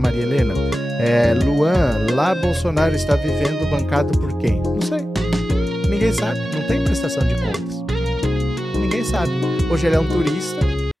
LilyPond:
<<
  \new Staff \with { instrumentName = "Lead electric guitar" } { \time 4/4 \key aes \mixolydian \tempo 4 = 88 bes'4 des''8 des''8 ees''8 des''8 c''8 des''8 | ees''4. r2 aes'8 | bes'4 des''8 des''4. r8 bes'8 | aes'8 ges'2. aes'8 | }
  \new Staff \with { instrumentName = "FM electric piano" } { \time 4/4 \key aes \mixolydian <des' f' aes' des''>8. <des' f' aes' des''>4 <des' ees' f' aes' f''>4.~ <des' ees' f' aes' f''>16 r8 | <ees' f' aes' c''>8. <ees' f' aes' c''>4 <ees' f' aes' c''>4 <ees' f' aes' c''>4~ <ees' f' aes' c''>16 | <des' f' bes' des''>8. <des' f' bes' des''>4 <des' f' bes' des''>4.~ <des' f' bes' des''>16 r8 | <ees' ges' aes' c''>8. <ees' ges' aes' c''>4 <ees' ges' aes' c''>4 <ees' ges' aes' c''>8. <des' f' aes' des''>8 | }
  \new Staff \with { instrumentName = "FM electric piano" } { \clef bass \time 4/4 \key aes \mixolydian des4 r2. | r1 | bes,4. r2 r8 | c4. r2 des8 | }
  \new Staff \with { instrumentName = "Analog synth pad" } { \clef bass \time 4/4 \key aes \mixolydian << { <aes f'>1 | <ees' aes'>1 | <bes des'>1 | ges2.~ ges8 <aes f'>8 | } \\ { des1 | f1~ | f1 | c2.~ c8 des8 | } >> }
  \new Staff \with { instrumentName = "Fingered electric bass" } { \clef bass \time 4/4 \key aes \mixolydian r8. des,16 des8 r16 f,16 r8 aes,,8 r8 e,,8 | f,,8 r16 f,,16 r16 f,,16 f,8 f,8 f,,8 r8 a,,8 | bes,,16 r8 bes,,16 bes,8 r16 bes,,16 r8 bes,,8 r8 ces,8 | c,8 r16 c,16 r16 c,16 c8 c,8 c,8 r8 des,8 | }
  \new DrumStaff \with { instrumentName = "Drums" } \drummode { \time 4/4 <hh bd>16 hh16 <hh bd>16 hh16 <hh ss>16 hh16 hh16 hh16 <hh bd>16 hh16 <hh bd>16 hh16 <hh ss>16 hh16 hh16 hh16 | hh16 hh16 <hh bd>16 hh16 <hh ss>16 hh16 hh16 hh16 <hh bd>16 hh16 <hh bd>16 hh16 <hh sn>16 hh16 <hh sn>16 <hh sn>16 | <hh bd>16 hh16 <hh bd>16 hh16 <hh ss>16 hh16 hh16 hh16 <hh bd>16 hh16 <hh bd>16 hh16 <hh ss>16 hh16 hh16 hh16 | hh16 hh16 hh16 hh16 <hh ss>16 hh16 hh16 hh16 <hh bd>16 hh16 <hh bd>16 hh16 <hh ss>16 hh16 <hh bd>16 hh16 | }
>>